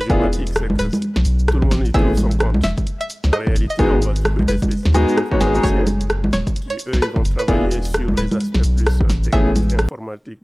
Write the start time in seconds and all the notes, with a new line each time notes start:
0.01 B4, cabasa
0.10 E1 B3 D4 E4 F4 G#4, kick, closed hi-hat, cabasa
0.33 open hi-hat, cabasa
0.47 closed hi-hat, cabasa
0.56 cross-stick, closed hi-hat, cabasa
0.70 G#1, high conga
0.79 D1 B4, open hi-hat, cabasa
0.93 closed hi-hat, high conga, cabasa
1.02 closed hi-hat, cabasa
1.16 B1, snare, closed hi-hat
1.25 B1, open hi-hat, cabasa
1.39 cabasa
1.48 cross-stick, closed hi-hat, cabasa
1.62 A1, kick
1.71 snare, open hi-hat, cabasa
1.85 cabasa
1.94 A1 A3 B3 C#4 E4 G#4 E5, kick, closed hi-hat, cabasa
2.17 open hi-hat, high conga, cabasa
2.31 closed hi-hat, cabasa
2.40 cross-stick, closed hi-hat, cabasa
2.54 C#2, high conga
2.64 E1 E5, snare, open hi-hat, cabasa
2.78 kick, closed hi-hat, cabasa
2.87 closed hi-hat, cabasa
3.01 E5, closed hi-hat
3.10 open hi-hat, cabasa
3.24 C#2, snare, cabasa
3.33 D#5, cross-stick, closed hi-hat, cabasa
3.47 kick
3.56 G#1, open hi-hat, cabasa
3.70 D#5, cabasa
3.79 G#1 G#3 B3 D#4 F#4 G#4, kick, closed hi-hat, cabasa
4.02 open hi-hat, cabasa
4.16 closed hi-hat, cabasa
4.25 cross-stick, closed hi-hat, cabasa
4.39 B1, high conga
4.48 F#1 B4, open hi-hat, cabasa
4.62 kick, closed hi-hat, high conga, cabasa
4.71 closed hi-hat, cabasa
4.85 D#2, snare, closed hi-hat
4.94 D#2 G#3 B3 D#4 F#4 G#4, open hi-hat, cabasa
5.08 cabasa
5.17 cross-stick, closed hi-hat, cabasa
5.31 G#3 B3 D#4 F#4 C#5, kick
5.41 G#1 G#3 B3 D#4 F#4 G#4, snare, open hi-hat, cabasa
5.54 G#3 B3 D#4 F#4 G#4, cabasa
5.63 F#1 A3 C#4 D#4 F#4 G#4 C#5, kick, closed hi-hat, cabasa
5.87 open hi-hat, high conga, cabasa
6.01 closed hi-hat, cabasa
6.10 cross-stick, closed hi-hat, cabasa
6.24 A1, high conga
6.33 D#1 C#5, snare, open hi-hat, cabasa
6.47 kick, closed hi-hat, cabasa
6.56 closed hi-hat, cabasa
6.70 C#5, closed hi-hat
6.79 open hi-hat, cabasa
6.93 B1, snare, cabasa
7.02 B4, cross-stick, closed hi-hat, cabasa
7.16 kick
7.25 F#1, open hi-hat, cabasa
7.39 B4, cabasa
7.48 E1 B3 D4 E4 F4 G#4, kick, closed hi-hat, cabasa
7.71 open hi-hat, cabasa
7.85 closed hi-hat, cabasa
7.94 cross-stick, closed hi-hat, cabasa
8.08 G#1, high conga
8.17 D1 B4, open hi-hat, cabasa
8.31 closed hi-hat, high conga, cabasa
8.40 closed hi-hat, cabasa
8.54 B1, snare, closed hi-hat
8.63 B1, open hi-hat, cabasa
8.77 cabasa
8.86 cross-stick, closed hi-hat, cabasa
9.01 A1, kick
9.10 snare, open hi-hat, cabasa
9.24 cabasa
9.33 A1 A3 B3 C#4 E4 G#4 E5, kick, closed hi-hat, cabasa
9.56 open hi-hat, high conga, cabasa
9.70 closed hi-hat, cabasa
9.79 cross-stick, closed hi-hat, cabasa